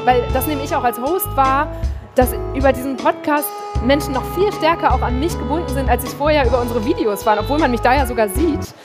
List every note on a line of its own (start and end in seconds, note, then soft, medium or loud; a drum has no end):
0.00 0.24 D3 medium
0.00 0.25 B3 medium
0.00 0.25 C#4 medium
0.00 0.25 E4 medium
0.00 0.69 A4 medium
0.10 0.28 B1 medium
0.29 0.81 F#1 medium
0.29 1.52 F#3 medium
0.29 1.53 A3 medium
0.29 1.53 E4 medium
0.29 1.53 G#5 medium
0.29 kick medium
0.29 open hi-hat medium
0.68 1.05 G#4 medium
0.68 closed hi-hat medium
1.06 1.43 G#4 medium
1.06 muted fingered electric bass stroke soft
1.06 closed hi-hat medium
1.25 1.94 G#1 medium
1.45 1.92 E4 medium
1.45 cross-stick medium
1.45 closed hi-hat medium
1.83 kick medium
1.83 closed hi-hat medium
2.21 2.56 G#1 medium
2.21 3.32 F#3 medium
2.21 3.32 A3 medium
2.21 3.33 E4 medium
2.21 2.62 F#4 medium
2.21 3.33 G#4 medium
2.21 kick medium
2.21 closed hi-hat medium
2.60 2.77 E1 medium
2.60 2.92 E4 medium
2.60 kick medium
2.60 closed hi-hat medium
2.94 3.01 F#4 medium
2.98 3.40 E4 medium
2.98 cross-stick medium
2.98 closed hi-hat medium
3.37 4.93 G#4 loud
3.37 open hi-hat medium
3.75 4.44 B1 medium
3.75 4.85 D3 medium
3.75 4.86 B3 medium
3.75 4.86 C#4 medium
3.75 3.83 F#4 medium
3.75 kick loud
3.75 closed hi-hat medium
3.83 4.90 G#4 medium
4.14 closed hi-hat medium
4.52 cross-stick medium
4.52 closed hi-hat medium
4.72 muted fingered electric bass stroke soft
4.90 5.25 C#2 medium
4.90 5.32 A4 medium
4.90 kick medium
4.90 closed hi-hat medium
5.10 kick medium
5.28 5.64 D2 medium
5.28 6.39 D3 medium
5.28 6.39 B3 medium
5.28 6.39 C#4 medium
5.28 6.40 G#4 medium
5.28 6.18 B4 medium
5.28 closed hi-hat medium
5.68 5.85 C#2 medium
5.68 closed hi-hat medium
5.87 kick medium
6.06 cross-stick loud
6.06 closed hi-hat medium
6.25 6.42 B1 medium
6.44 6.95 F#1 medium
6.44 7.67 F#3 medium
6.44 7.67 A3 medium
6.44 7.67 E4 medium
6.44 7.24 B4 loud
6.44 7.68 G#5 medium
6.44 kick loud
6.44 open hi-hat medium
6.83 closed hi-hat medium
7.21 7.62 A4 medium
7.21 muted fingered electric bass stroke soft
7.21 closed hi-hat medium
7.40 8.09 G#1 medium
7.40 cross-stick soft
7.58 7.98 G#4 medium
7.58 cross-stick medium
7.58 closed hi-hat medium
7.97 8.65 F#4 medium
7.97 kick medium
7.97 closed hi-hat medium
8.35 8.65 F#3 medium
8.35 8.42 G#3 soft
8.35 8.65 E4 medium
8.35 8.65 F#4 medium
8.35 kick medium
8.35 snare soft
8.42 8.65 A3 medium
8.55 8.65 F#2 medium